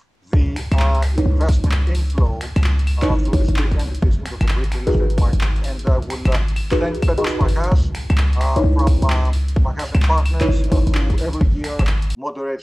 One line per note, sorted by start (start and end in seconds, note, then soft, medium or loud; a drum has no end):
0.33 0.45 C#2 loud
0.33 kick loud
0.56 finger snap medium
0.56 open hi-hat loud
0.72 1.22 C#2 medium
0.72 finger snap medium
0.72 closed hi-hat medium
0.72 claves medium
0.79 clap loud
0.95 closed hi-hat medium
1.02 finger snap medium
1.02 open hi-hat loud
1.18 2.99 D#4 loud
1.18 2.99 E4 medium
1.18 2.99 B4 medium
1.18 2.99 C#5 loud
1.18 kick medium
1.18 closed hi-hat medium
1.26 1.58 C#2 medium
1.41 closed hi-hat soft
1.49 kick loud
1.49 open hi-hat loud
1.64 2.27 C#2 medium
1.64 closed hi-hat medium
1.72 clap loud
1.87 closed hi-hat soft
1.95 open hi-hat loud
2.10 closed hi-hat medium
2.18 kick loud
2.41 finger snap medium
2.41 open hi-hat loud
2.56 3.07 C#2 medium
2.56 finger snap medium
2.56 closed hi-hat medium
2.56 claves medium
2.64 clap loud
2.79 closed hi-hat soft
2.87 open hi-hat loud
2.87 claves medium
3.02 3.31 D#4 loud
3.02 3.31 E4 medium
3.02 3.31 B4 medium
3.02 3.31 C#5 loud
3.02 kick medium
3.02 clap medium
3.02 closed hi-hat medium
3.10 3.29 G#1 medium
3.25 closed hi-hat soft
3.33 3.45 G#1 loud
3.33 4.02 D#4 medium
3.33 4.01 E4 medium
3.33 4.01 B4 medium
3.33 4.01 C#5 medium
3.33 kick loud
3.33 open hi-hat loud
3.48 3.81 G#1 loud
3.48 closed hi-hat medium
3.56 clap loud
3.71 kick medium
3.71 closed hi-hat soft
3.79 3.99 C#2 loud
3.79 open hi-hat loud
3.95 closed hi-hat medium
4.02 4.14 G#1 loud
4.02 kick loud
4.26 finger snap medium
4.26 open hi-hat loud
4.41 4.92 G#1 medium
4.41 finger snap medium
4.41 closed hi-hat medium
4.41 claves medium
4.49 clap loud
4.64 closed hi-hat soft
4.72 finger snap medium
4.72 open hi-hat loud
4.87 6.68 D#4 medium
4.87 6.68 F#4 medium
4.87 6.68 G#4 medium
4.87 6.68 B4 loud
4.87 kick medium
4.87 closed hi-hat medium
4.95 5.27 G#1 medium
5.10 closed hi-hat soft
5.18 kick loud
5.18 open hi-hat loud
5.33 5.96 G#1 medium
5.33 closed hi-hat medium
5.41 clap loud
5.56 closed hi-hat soft
5.64 open hi-hat loud
5.79 closed hi-hat medium
5.87 kick loud
6.02 closed hi-hat soft
6.10 finger snap medium
6.10 open hi-hat loud
6.25 6.96 G#1 medium
6.25 finger snap medium
6.25 closed hi-hat medium
6.25 claves medium
6.33 clap loud
6.48 closed hi-hat soft
6.56 open hi-hat loud
6.56 claves medium
6.71 7.01 D#4 medium
6.71 7.01 F#4 medium
6.71 7.01 G#4 medium
6.71 7.01 B4 loud
6.71 kick medium
6.71 clap medium
6.71 closed hi-hat medium
6.95 7.19 D#2 medium
6.95 closed hi-hat soft
7.02 kick loud
7.02 open hi-hat medium
7.02 claves medium
7.18 7.33 D#1 loud
7.18 7.71 D#4 medium
7.18 7.71 F#4 medium
7.18 7.71 G#4 medium
7.18 7.71 B4 loud
7.18 closed hi-hat medium
7.25 clap loud
7.41 7.69 G#1 medium
7.41 kick medium
7.41 closed hi-hat soft
7.49 open hi-hat medium
7.64 closed hi-hat medium
7.72 7.83 C#2 loud
7.72 kick loud
7.95 finger snap soft
7.95 open hi-hat loud
8.10 8.61 C#2 medium
8.10 finger snap medium
8.10 closed hi-hat medium
8.10 claves medium
8.18 clap loud
8.33 closed hi-hat soft
8.41 finger snap medium
8.41 open hi-hat loud
8.56 10.37 D#4 loud
8.56 10.37 E4 medium
8.56 10.37 B4 medium
8.56 10.37 C#5 loud
8.56 kick medium
8.56 closed hi-hat medium
8.64 8.96 C#2 medium
8.79 closed hi-hat soft
8.87 kick loud
8.87 open hi-hat medium
9.02 9.65 C#2 medium
9.02 closed hi-hat medium
9.10 clap loud
9.25 closed hi-hat soft
9.33 open hi-hat loud
9.48 closed hi-hat medium
9.56 kick loud
9.79 finger snap soft
9.79 open hi-hat loud
9.95 10.45 C#2 medium
9.95 finger snap medium
9.95 closed hi-hat medium
9.95 claves medium
10.02 clap loud
10.18 closed hi-hat medium
10.26 open hi-hat loud
10.26 claves medium
10.41 10.70 D#4 medium
10.41 10.70 E4 medium
10.41 10.70 B4 medium
10.41 10.70 C#5 loud
10.41 kick medium
10.41 clap medium
10.41 closed hi-hat medium
10.49 10.68 G#1 medium
10.64 closed hi-hat medium
10.72 10.83 G#1 loud
10.72 11.40 D#4 medium
10.72 11.40 E4 medium
10.72 11.40 B4 medium
10.72 11.40 C#5 medium
10.72 kick medium
10.72 open hi-hat loud
10.87 11.19 G#1 loud
10.87 closed hi-hat medium
10.95 clap loud
11.10 kick medium
11.10 closed hi-hat soft
11.18 11.37 C#2 loud
11.18 open hi-hat loud
11.33 closed hi-hat medium
11.41 11.52 G#1 loud
11.41 kick loud
11.64 finger snap medium
11.64 open hi-hat loud
11.79 12.15 G#1 medium
11.79 finger snap medium
11.79 closed hi-hat medium
11.79 claves medium
11.87 clap loud
12.02 closed hi-hat medium
12.10 open hi-hat loud